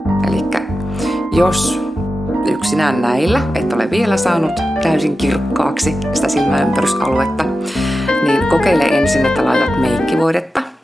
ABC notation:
X:1
M:4/4
L:1/8
Q:"Swing" 1/4=187
K:Cm
V:1 name="Soprano saxophone"
z8 | z8 | z8 | z8 |
z8 | z8 | z2 c =A B _A B d | e c =A c B D G B |]
V:2 name="Grand piano"
b3 z3 c'2 | d'3 z3 b2 | c'3 z4 z | z [B=B] d f g d z2 |
z4 z d =e g | (3f a =b d' c' b z3 | z8 | z8 |]
V:3 name="Grand piano"
[G,,,G,,]2 [B,CDE] z G,,,2 [B,CDE] z | G,,,2 [B,CDE] z G,,,2 [B,CDE] z | A,,2 [A,C_G] z E,,2 [A,CG] z | G,,2 [G,=B,F] z D,,2 [G,B,F] z |
C,,2 [B,CDE] z G,,,2 [B,CDE] z | [G,,=B,]2 [G,B,F] z D,,2 [G,B,F] z | [C,,C,]2 [B,CDE] z G,,,2 [B,CDE] z | G,,,2 [B,CDE] z G,,,2 [B,CDE] z |]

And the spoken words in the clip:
Eli jos yksinään näillä et ole vielä saanut täysin kirkkaaksi sitä silmäympärysaluetta, niin kokeile ensin, että laitat meikkivoidetta